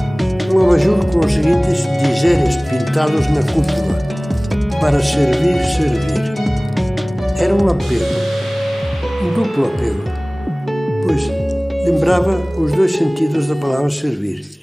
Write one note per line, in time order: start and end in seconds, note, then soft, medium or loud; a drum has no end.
0.00 0.80 C#2 medium
0.00 0.18 G#2 loud
0.00 1.27 B2 medium
0.00 0.18 G#3 medium
0.00 1.21 B3 medium
0.00 1.86 C#4 medium
0.00 1.21 F#4 medium
0.00 1.21 D5 medium
0.00 2.83 E5 medium
0.19 0.59 G#2 loud
0.19 0.78 F#3 medium
0.19 1.27 F#3 medium
0.19 finger snap medium
0.19 kick medium
0.19 snare medium
0.19 open hi-hat medium
0.30 closed hi-hat medium
0.40 finger snap medium
0.40 snare loud
0.40 closed hi-hat medium
0.50 closed hi-hat medium
0.61 1.00 C#2 loud
0.61 3.71 B3 medium
0.61 0.80 D5 medium
0.61 kick loud
0.71 closed hi-hat medium
0.81 1.27 C#2 medium
0.81 1.20 F#3 medium
0.81 closed hi-hat medium
1.02 1.22 C#2 loud
1.02 kick loud
1.02 closed hi-hat medium
1.12 closed hi-hat medium
1.22 1.52 C#2 loud
1.22 1.62 C#3 medium
1.22 1.40 G#3 loud
1.22 2.85 G#3 medium
1.22 2.85 C#4 medium
1.22 2.85 E4 medium
1.22 kick loud
1.22 closed hi-hat medium
1.33 closed hi-hat medium
1.43 1.68 E3 medium
1.43 1.82 C#4 medium
1.43 1.62 G#5 medium
1.43 closed hi-hat medium
1.53 2.22 G#2 loud
1.53 kick loud
1.53 closed hi-hat medium
1.64 2.44 C#3 medium
1.64 2.62 F#5 medium
1.64 closed hi-hat soft
1.70 closed hi-hat medium
1.77 closed hi-hat medium
1.84 2.92 G#3 medium
1.84 2.42 C#4 medium
1.84 closed hi-hat medium
1.94 closed hi-hat medium
2.04 finger snap medium
2.04 snare loud
2.04 closed hi-hat medium
2.15 closed hi-hat medium
2.25 2.35 C#2 loud
2.25 3.13 C#4 medium
2.25 kick loud
2.35 2.68 C#2 loud
2.35 kick medium
2.35 closed hi-hat medium
2.46 2.86 C#3 medium
2.46 2.84 B3 medium
2.46 closed hi-hat medium
2.53 closed hi-hat medium
2.59 closed hi-hat medium
2.66 2.86 G#2 loud
2.66 2.86 E5 medium
2.66 closed hi-hat soft
2.73 closed hi-hat medium
2.80 closed hi-hat medium
2.87 3.12 C#3 loud
2.87 4.49 F#3 medium
2.87 3.04 A3 loud
2.87 4.49 F#4 medium
2.87 4.49 D5 medium
2.87 closed hi-hat medium
2.97 closed hi-hat medium
3.07 4.56 D3 medium
3.07 3.46 G#3 medium
3.07 3.27 F#5 medium
3.07 closed hi-hat medium
3.17 3.40 C#2 loud
3.17 kick loud
3.17 closed hi-hat medium
3.28 closed hi-hat soft
3.35 3.48 G#2 loud
3.35 closed hi-hat medium
3.42 closed hi-hat medium
3.48 3.88 C#2 loud
3.48 4.56 F#3 medium
3.48 4.06 F#3 medium
3.48 finger snap medium
3.48 kick medium
3.48 snare loud
3.48 open hi-hat medium
3.59 closed hi-hat medium
3.68 4.08 D5 medium
3.68 finger snap medium
3.68 snare loud
3.68 closed hi-hat medium
3.79 closed hi-hat medium
3.89 4.29 C#3 loud
3.89 5.19 A3 medium
3.89 kick loud
4.00 closed hi-hat medium
4.10 4.56 C#2 medium
4.10 4.49 A3 medium
4.10 closed hi-hat medium
4.17 closed hi-hat medium
4.24 closed hi-hat medium
4.31 4.50 G#2 loud
4.31 kick loud
4.31 closed hi-hat soft
4.37 closed hi-hat medium
4.44 closed hi-hat medium
4.51 4.73 C#2 loud
4.51 4.91 C#3 medium
4.51 6.14 G#3 medium
4.51 4.69 G#3 loud
4.51 6.14 C#4 medium
4.51 6.14 E4 medium
4.51 kick loud
4.51 closed hi-hat medium
4.61 closed hi-hat medium
4.71 4.81 E2 loud
4.71 4.97 E3 medium
4.71 5.10 C#4 medium
4.71 4.91 G#5 medium
4.71 closed hi-hat medium
4.82 5.51 C#2 loud
4.82 kick loud
4.82 closed hi-hat medium
4.92 5.74 C#3 medium
4.92 5.91 F#5 medium
4.92 closed hi-hat soft
4.99 closed hi-hat medium
5.06 closed hi-hat medium
5.13 6.21 G#3 medium
5.13 5.71 C#4 medium
5.13 closed hi-hat medium
5.23 closed hi-hat medium
5.33 finger snap medium
5.33 snare loud
5.33 closed hi-hat medium
5.44 closed hi-hat medium
5.54 5.64 C#2 loud
5.54 8.43 C#4 medium
5.54 kick loud
5.64 6.13 C#2 loud
5.64 kick loud
5.64 closed hi-hat medium
5.74 6.14 C#3 medium
5.74 6.13 B3 medium
5.74 closed hi-hat medium
5.81 closed hi-hat medium
5.88 closed hi-hat medium
5.95 6.14 E5 medium
5.95 closed hi-hat soft
6.02 closed hi-hat medium
6.09 closed hi-hat medium
6.16 6.41 C#3 loud
6.16 6.33 A3 loud
6.16 7.78 B3 medium
6.16 7.78 F#4 medium
6.16 7.78 D5 medium
6.16 closed hi-hat medium
6.26 closed hi-hat medium
6.36 7.85 B2 medium
6.36 6.75 G#3 medium
6.36 6.56 F#5 medium
6.36 closed hi-hat medium
6.46 6.76 G#2 loud
6.46 kick loud
6.46 closed hi-hat medium
6.57 7.38 C#2 medium
6.57 closed hi-hat medium
6.77 7.17 G#2 loud
6.77 7.35 F#3 medium
6.77 7.85 F#3 medium
6.77 finger snap medium
6.77 kick medium
6.77 snare medium
6.77 open hi-hat medium
6.87 closed hi-hat medium
6.97 finger snap medium
6.97 snare loud
6.97 closed hi-hat medium
7.08 closed hi-hat medium
7.18 7.58 C#2 loud
7.18 10.29 B3 medium
7.18 7.38 D5 medium
7.18 kick loud
7.28 closed hi-hat medium
7.39 7.85 C#2 medium
7.39 7.77 F#3 medium
7.39 closed hi-hat medium
7.59 7.79 C#2 loud
7.59 kick loud
7.59 closed hi-hat medium
7.70 closed hi-hat medium
7.80 8.09 C#2 loud
7.80 9.43 E3 medium
7.80 9.43 G#3 medium
7.80 9.43 C#4 medium
7.80 7.97 G#4 loud
7.80 9.43 G#4 medium
7.80 downlifter medium
8.01 8.39 C#5 medium
8.11 8.80 G#2 loud
8.42 9.00 C#5 medium
8.83 8.92 C#2 loud
8.93 9.25 C#2 loud
9.03 9.42 B4 medium
9.24 9.43 G#2 loud
9.44 11.07 C#3 medium
9.44 11.07 A3 medium
9.44 13.87 C#4 medium
9.44 11.07 F#4 medium
9.44 9.62 A4 loud
9.64 10.03 G#4 medium
9.75 9.97 C#2 loud
9.96 10.05 G#2 loud
10.06 10.45 C#2 loud
10.06 10.64 F#4 medium
10.47 10.86 C#3 loud
10.68 11.06 A4 medium
10.88 11.08 G#2 loud
11.09 11.31 C#2 loud
11.09 12.71 E3 medium
11.09 12.71 G#3 medium
11.09 12.71 G#4 medium
11.09 11.26 G#4 loud
11.29 11.39 E2 loud
11.29 11.68 C#5 medium
11.39 12.08 C#2 loud
11.70 12.28 C#5 medium
12.11 12.21 C#2 loud
12.22 12.71 C#2 loud
12.32 12.70 B4 medium
12.73 13.87 C#3 medium
12.73 13.87 D3 medium
12.73 13.87 B3 medium
12.73 13.87 F#4 medium
12.73 12.90 A4 loud
12.94 13.32 G#4 medium
13.34 13.87 F#4 medium